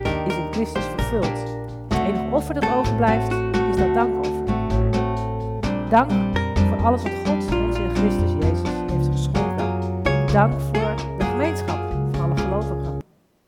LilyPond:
<<
  \new Staff \with { instrumentName = "Hollow-body jazz guitar" } { \time 4/4 \key d \phrygian \tempo 4 = 129 bes'8 bes'4 c''8 bes'4. r8 | r4. a'4. fis'8 fis'8~ | fis'2. r4 | r4. bes'4. g'4 |
f'8 f'2. r8 | r4. des''4. bes'4 | aes'8 aes'2. r8 | }
  \new Staff \with { instrumentName = "Nylon-string guitar" } { \time 4/4 \key d \phrygian << { <bes d' g'>4. <bes d' g'>4 <bes d' g'>4. | <a c' fis'>4 r8 <a c' fis'>4 <a c' fis'>4 <a c' fis'>8 | <a c' fis'>4. <a c' fis'>4 <a c' fis'>4. | <g c' d'>8 r8 <g c' d'>4 <g c' d'>4. <g c' d'>8~ |
<g c' d'>4 <g c' d'>4. <f ces' d'>4. | <bes f' aes'>8 <bes f' aes'>4 <bes f' aes'>4. <bes f' aes'>8 r8 | <bes f' aes'>8 r8 <bes f' aes'>4 r8 <bes f' aes'>4. | } \\ { ees2 bes,2 | d2 a,2 | d2 a,2 | bes,2 f2 |
bes,2 f4 r4 | ges2 des2 | ges2 des2 | } >> }
  \new Staff \with { instrumentName = "Upright bass" } { \clef bass \time 4/4 \key d \phrygian ees,4. bes,,8 bes,,8 bes,,4. | d,4. a,,8 a,,8 a,,4. | d,4. a,,8 a,,8 r4. | bes,,4. f,8 f,8 f,4. |
bes,,4. f,8 f,8 bes,,8 des,4 | ges,4. des,8 des,8 des,4. | ges,4. des,8 des,8 des,4. | }
  \new DrumStaff \with { instrumentName = "Drums" } \drummode { \time 4/4 <hh bd>8 hh8 <hh ss>8 <hh bd>8 <hh bd>8 <hh ss>8 hh8 <hh bd>8 | <hh bd ss>8 hh8 hh8 <hh bd>8 <hh bd ss>8 hh8 hh8 <hh bd ss>8 | <hh bd>8 hh8 <hh ss>8 <hh bd>8 <hh bd>8 <hh ss>8 hh8 <hh bd>8 | <hh bd ss>8 hh8 hh8 <hh bd>8 <hh bd ss>8 hh8 hh8 <hh bd ss>8 |
<hh bd>8 hh8 <hh ss>8 <hh bd>8 <hh bd>8 <hh ss>8 hh8 <hh bd>8 | <hh bd ss>8 hh8 hh8 <hh bd>8 <hh bd ss>8 hh8 hh8 <hh bd ss>8 | <hh bd>8 hh8 <hh ss>8 <hh bd>8 <hh bd>8 <hh ss>8 hh8 <hh bd>8 | }
>>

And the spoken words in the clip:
is in Christus vervuld. Het enige offer dat overblijft is dat dankoffer. Dank voor alles wat God ons in Christus Jezus heeft geschonken. Dank voor de gemeenschap van alle gelovigen.